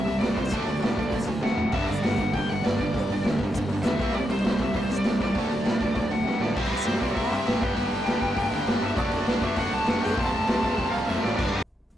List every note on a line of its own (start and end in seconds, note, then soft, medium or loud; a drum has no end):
0.00 0.20 C2 medium
0.00 0.18 E5 loud
0.06 0.20 C3 medium
0.06 0.20 G3 medium
0.06 open hi-hat medium
0.19 0.36 C2 medium
0.19 0.34 C3 medium
0.19 0.34 G3 medium
0.19 0.36 D5 medium
0.19 snare loud
0.19 open hi-hat medium
0.34 0.51 C2 medium
0.34 0.50 C3 medium
0.34 0.50 G3 medium
0.34 0.37 B4 medium
0.34 kick medium
0.34 open hi-hat medium
0.40 0.54 C5 medium
0.50 0.66 D2 medium
0.50 0.65 D3 medium
0.50 0.65 F#3 medium
0.50 0.66 A3 loud
0.50 kick medium
0.50 open hi-hat medium
0.54 0.67 D4 loud
0.54 1.15 D5 medium
0.66 0.81 D2 medium
0.66 0.78 D3 medium
0.66 0.79 F#3 medium
0.66 0.82 A3 medium
0.66 open hi-hat medium
0.80 0.93 D3 medium
0.80 0.94 F#3 medium
0.80 open hi-hat medium
0.84 0.97 A2 medium
0.84 0.96 A3 medium
0.84 snare loud
0.95 1.12 D2 medium
0.95 1.08 D3 medium
0.95 1.08 F#3 medium
0.95 kick medium
0.95 open hi-hat medium
0.99 1.12 A3 medium
1.09 1.26 D2 medium
1.09 1.23 D3 medium
1.09 1.24 F#3 medium
1.09 1.26 A3 medium
1.09 kick medium
1.09 open hi-hat medium
1.25 1.41 D2 medium
1.25 1.40 D3 medium
1.25 1.40 F#3 medium
1.25 1.41 A3 medium
1.25 open hi-hat soft
1.41 1.56 C3 medium
1.41 1.55 D3 medium
1.41 1.55 F#3 medium
1.41 1.56 A3 medium
1.41 1.73 F#5 medium
1.41 snare medium
1.56 1.74 A2 medium
1.56 1.71 D3 medium
1.56 1.71 F#3 medium
1.56 1.71 A3 medium
1.56 floor tom medium
1.72 2.01 G1 medium
1.72 1.86 G2 medium
1.72 1.86 D3 medium
1.72 1.87 G3 medium
1.72 1.89 E5 medium
1.72 kick loud
1.72 open hi-hat medium
1.72 crash medium
1.87 2.01 G2 medium
1.87 2.01 D3 medium
1.87 2.03 D5 medium
1.87 open hi-hat medium
2.02 2.17 G1 medium
2.02 2.16 G2 medium
2.02 2.16 D3 medium
2.02 2.34 F#5 medium
2.02 snare loud
2.02 open hi-hat medium
2.17 2.33 G1 medium
2.17 2.31 G2 medium
2.17 2.32 D3 medium
2.17 kick medium
2.17 open hi-hat medium
2.33 2.62 G1 medium
2.33 2.46 G2 medium
2.33 2.45 D3 medium
2.33 2.49 G5 loud
2.33 kick medium
2.33 open hi-hat medium
2.37 2.49 D3 medium
2.47 2.60 G2 medium
2.47 2.60 D3 medium
2.47 2.64 F#5 loud
2.47 open hi-hat medium
2.52 2.64 G2 medium
2.52 2.64 D3 medium
2.61 2.77 G1 medium
2.61 2.75 G2 medium
2.61 2.76 D3 medium
2.61 2.78 D5 medium
2.61 open hi-hat medium
2.66 2.79 G2 medium
2.66 2.78 D3 medium
2.66 snare loud
2.77 2.93 G1 medium
2.77 2.91 G2 medium
2.77 2.91 D3 medium
2.77 3.21 D5 medium
2.77 kick medium
2.77 open hi-hat medium
2.82 2.94 G2 medium
2.82 2.94 D3 medium
2.93 3.08 G1 medium
2.93 3.07 G2 medium
2.93 3.07 D3 medium
2.93 kick medium
2.93 open hi-hat medium
2.97 3.09 G2 medium
3.08 3.23 G1 medium
3.08 3.22 G2 medium
3.08 3.22 D3 medium
3.08 open hi-hat medium
3.12 3.24 G2 medium
3.12 3.24 D3 medium
3.23 3.38 D2 medium
3.23 3.37 G2 medium
3.23 3.37 D3 medium
3.23 snare loud
3.23 open hi-hat medium
3.28 3.39 G2 medium
3.28 3.39 D3 medium
3.38 3.53 G1 medium
3.38 3.52 G2 medium
3.38 3.52 D3 medium
3.38 kick medium
3.38 open hi-hat medium
3.43 3.55 G2 medium
3.43 3.55 D3 medium
3.54 3.67 G1 medium
3.54 3.68 G2 medium
3.54 3.68 D3 medium
3.54 kick medium
3.54 open hi-hat medium
3.68 3.82 G1 medium
3.68 3.83 G2 medium
3.68 3.83 D3 medium
3.68 open hi-hat medium
3.83 3.97 E2 loud
3.83 3.98 G2 medium
3.83 3.98 D3 medium
3.83 4.15 E5 loud
3.83 snare loud
3.83 open hi-hat medium
3.98 4.12 C2 medium
3.98 4.13 C3 medium
3.98 4.13 G3 medium
3.98 4.13 C4 loud
3.98 kick loud
3.98 open hi-hat medium
4.13 4.42 C2 medium
4.13 4.28 C3 medium
4.13 4.28 G3 medium
4.13 4.18 D5 medium
4.13 open hi-hat medium
4.29 4.43 C3 medium
4.29 4.43 G3 medium
4.29 4.61 C5 loud
4.29 open hi-hat medium
4.44 4.59 C2 medium
4.44 4.58 C3 medium
4.44 4.58 G3 medium
4.44 snare loud
4.44 open hi-hat medium
4.58 4.74 C2 medium
4.58 4.73 C3 medium
4.58 4.73 G3 medium
4.58 4.75 E5 loud
4.58 kick medium
4.58 open hi-hat medium
4.74 5.03 C2 medium
4.74 4.88 C3 medium
4.74 4.88 G3 medium
4.74 4.96 C5 medium
4.74 kick medium
4.74 open hi-hat medium
4.90 5.03 C3 medium
4.90 5.03 G3 medium
4.90 open hi-hat medium
4.97 5.15 D5 medium
5.04 5.19 C2 medium
5.04 5.18 C3 medium
5.04 5.19 G3 medium
5.04 snare loud
5.04 open hi-hat medium
5.20 5.34 C2 medium
5.20 5.34 C3 medium
5.20 5.34 G3 medium
5.20 6.23 D5 medium
5.20 kick medium
5.20 open hi-hat medium
5.35 5.49 D2 medium
5.35 5.49 D3 medium
5.35 5.49 F#3 medium
5.35 5.50 A3 loud
5.35 5.51 D4 loud
5.35 kick medium
5.35 open hi-hat medium
5.49 5.64 D2 medium
5.49 5.64 D3 medium
5.49 5.64 F#3 medium
5.49 5.65 A3 medium
5.49 open hi-hat medium
5.65 5.80 A2 medium
5.65 5.79 D3 medium
5.65 5.80 F#3 medium
5.65 5.79 A3 medium
5.65 snare loud
5.65 open hi-hat medium
5.80 5.95 D2 medium
5.80 5.95 D3 medium
5.80 5.95 F#3 medium
5.80 5.94 A3 medium
5.80 kick medium
5.80 open hi-hat medium
5.95 6.10 D2 medium
5.95 6.09 D3 medium
5.95 6.09 F#3 medium
5.95 6.09 A3 medium
5.95 kick medium
5.95 open hi-hat medium
6.11 6.23 D2 medium
6.11 6.24 D3 medium
6.11 6.24 F#3 medium
6.11 6.25 A3 medium
6.11 6.42 F#5 medium
6.11 open hi-hat medium
6.23 6.39 C3 medium
6.23 6.39 D3 medium
6.23 6.39 F#3 medium
6.28 6.40 A3 medium
6.28 snare medium
6.39 6.54 A2 medium
6.39 6.54 D3 medium
6.39 6.54 F#3 medium
6.39 6.55 A3 medium
6.39 6.56 D5 medium
6.39 snare medium
6.55 6.66 C2 medium
6.55 6.84 C3 medium
6.55 6.85 G3 medium
6.55 6.84 C4 medium
6.55 6.84 E4 loud
6.55 6.86 G4 loud
6.55 6.71 C5 medium
6.55 kick loud
6.55 crash loud
6.71 6.80 C2 medium
6.71 6.86 B4 medium
6.71 open hi-hat medium
6.85 6.95 G2 medium
6.85 7.01 C3 medium
6.85 7.01 G3 medium
6.85 7.00 C4 medium
6.85 7.00 E4 medium
6.85 7.00 G4 medium
6.85 7.02 C5 medium
6.85 snare loud
6.85 open hi-hat medium
6.99 7.11 C2 medium
6.99 7.15 C3 medium
6.99 7.15 G3 medium
6.99 7.15 C4 medium
6.99 7.16 E4 medium
6.99 7.16 G4 loud
6.99 7.14 D5 medium
6.99 kick medium
6.99 open hi-hat medium
7.15 7.25 C2 medium
7.15 7.45 C3 medium
7.15 7.45 G3 medium
7.15 7.46 C4 loud
7.15 7.45 E4 medium
7.15 7.46 G4 loud
7.15 7.62 E5 medium
7.15 kick medium
7.15 open hi-hat medium
7.31 7.40 G2 medium
7.31 open hi-hat medium
7.46 7.56 A1 medium
7.46 7.60 C3 medium
7.46 7.60 G3 medium
7.46 7.61 C4 medium
7.46 7.61 E4 medium
7.46 7.61 G4 medium
7.46 snare loud
7.46 open hi-hat medium
7.61 7.71 G1 medium
7.61 7.77 G2 loud
7.61 7.76 D3 loud
7.61 7.75 G3 medium
7.61 7.75 B3 loud
7.61 7.75 D4 loud
7.61 7.75 G4 loud
7.61 8.48 G5 medium
7.61 kick loud
7.61 open hi-hat medium
7.76 7.85 G1 medium
7.76 8.04 G2 medium
7.76 8.04 D3 medium
7.76 8.07 G3 medium
7.76 8.07 B3 medium
7.76 8.07 D4 medium
7.76 8.05 G4 loud
7.76 open hi-hat medium
7.91 8.00 G1 medium
7.91 open hi-hat medium
8.05 8.16 D2 medium
8.05 8.20 G2 medium
8.05 8.21 D3 medium
8.05 8.21 G3 medium
8.05 8.21 B3 medium
8.05 8.22 D4 medium
8.05 8.21 G4 medium
8.05 snare loud
8.05 open hi-hat medium
8.21 8.31 G1 medium
8.21 8.37 G2 medium
8.21 8.36 D3 medium
8.21 8.36 G3 medium
8.21 8.35 B3 medium
8.21 8.35 D4 loud
8.21 8.35 G4 medium
8.21 kick medium
8.21 open hi-hat medium
8.36 8.46 G1 medium
8.36 8.67 G2 medium
8.36 8.66 D3 medium
8.36 8.66 G3 medium
8.36 8.65 B3 medium
8.36 8.65 D4 medium
8.36 8.65 G4 loud
8.36 kick medium
8.36 open hi-hat medium
8.50 8.61 D2 medium
8.50 8.82 G2 medium
8.50 8.81 D3 medium
8.50 8.80 G3 medium
8.50 8.84 G5 loud
8.50 open hi-hat medium
8.66 8.75 G1 loud
8.66 8.80 G2 medium
8.66 8.81 D3 medium
8.66 8.80 G3 medium
8.66 8.80 B3 medium
8.66 8.80 D4 medium
8.66 8.81 G4 medium
8.66 snare loud
8.66 open hi-hat medium
8.81 8.91 G1 medium
8.81 8.96 G2 medium
8.81 8.95 D3 medium
8.81 8.96 G3 medium
8.81 8.96 B3 medium
8.81 8.96 D4 medium
8.81 8.96 G4 loud
8.81 8.95 E5 medium
8.81 open hi-hat medium
8.95 9.06 F#1 medium
8.95 9.26 D3 loud
8.95 9.25 F#3 medium
8.95 9.27 A3 medium
8.95 9.27 D4 loud
8.95 9.26 F#4 loud
8.95 9.09 D5 loud
8.95 kick loud
8.95 open hi-hat medium
9.10 9.22 F#1 medium
9.10 9.42 D5 loud
9.10 open hi-hat medium
9.26 9.37 C2 loud
9.26 9.43 D3 medium
9.26 9.43 F#3 medium
9.26 9.43 A3 medium
9.26 9.43 D4 loud
9.26 9.42 F#4 loud
9.26 snare loud
9.26 open hi-hat medium
9.40 9.51 F#1 medium
9.40 9.86 D4 medium
9.40 9.57 F#4 loud
9.40 9.59 E5 medium
9.40 kick medium
9.40 open hi-hat medium
9.44 9.56 D3 medium
9.44 9.56 F#3 medium
9.44 9.56 A3 medium
9.44 9.57 D4 medium
9.56 9.66 F#1 medium
9.56 9.86 D3 medium
9.56 9.85 F#3 medium
9.56 9.86 A3 medium
9.56 9.86 D4 loud
9.56 9.86 F#4 loud
9.56 9.74 F#5 loud
9.56 kick loud
9.56 open hi-hat medium
9.71 9.82 C2 medium
9.71 9.89 A5 loud
9.71 open hi-hat medium
9.86 9.97 F#1 medium
9.86 10.02 D3 medium
9.86 10.00 F#3 medium
9.86 10.00 A3 medium
9.86 10.00 D4 medium
9.86 9.99 F#4 loud
9.86 10.03 F#5 loud
9.86 snare loud
9.86 open hi-hat medium
10.00 10.17 D3 medium
10.00 10.15 F#3 medium
10.00 10.14 A3 medium
10.00 10.15 D4 medium
10.00 10.16 F#4 medium
10.00 10.19 G5 medium
10.00 open hi-hat medium
10.05 10.14 F#1 medium
10.15 10.26 F1 medium
10.15 10.45 F2 medium
10.15 10.46 C3 medium
10.15 10.45 F3 medium
10.15 10.46 A3 loud
10.15 10.46 C4 loud
10.15 10.47 F4 loud
10.15 11.09 A5 loud
10.15 kick loud
10.15 open hi-hat medium
10.32 10.42 F1 medium
10.32 open hi-hat medium
10.46 10.57 C2 medium
10.46 10.63 F2 medium
10.46 10.62 C3 medium
10.46 10.61 F3 medium
10.46 10.60 A3 medium
10.46 10.59 C4 medium
10.46 10.59 F4 medium
10.46 snare loud
10.46 open hi-hat medium
10.60 10.72 F1 medium
10.60 10.76 F2 medium
10.60 10.76 C3 medium
10.60 10.76 F3 medium
10.60 10.76 A3 medium
10.60 10.76 C4 medium
10.60 10.76 F4 medium
10.60 kick medium
10.60 open hi-hat medium
10.77 10.87 F1 medium
10.77 11.07 F2 medium
10.77 11.08 C3 medium
10.77 11.05 F3 medium
10.77 11.06 A3 loud
10.77 11.06 C4 medium
10.77 11.06 F4 loud
10.77 kick loud
10.77 open hi-hat medium
10.90 11.02 C2 medium
10.90 11.06 F5 medium
10.94 open hi-hat medium
11.07 11.17 F1 medium
11.07 11.23 F2 medium
11.07 11.23 C3 medium
11.07 11.22 F3 medium
11.07 11.21 A3 medium
11.07 11.21 C4 medium
11.07 11.20 F4 medium
11.07 11.21 E5 medium
11.07 snare medium
11.21 11.33 A1 medium
11.21 11.37 F2 medium
11.21 11.38 C3 medium
11.21 11.36 F3 medium
11.21 11.37 A3 medium
11.21 11.36 C4 medium
11.21 11.37 F4 medium
11.21 11.35 D5 medium
11.21 snare medium
11.36 11.49 G1 medium
11.36 11.53 G2 medium
11.36 11.53 D3 loud
11.36 11.53 G3 medium
11.36 11.51 B3 loud
11.36 11.52 D4 loud
11.36 11.53 D5 medium
11.36 kick loud
11.36 crash loud
11.51 11.63 G1 medium
11.51 11.63 G2 medium
11.51 11.63 D3 medium
11.51 11.63 G3 medium
11.51 11.63 B3 loud
11.51 11.63 D4 loud
11.51 11.56 B4 medium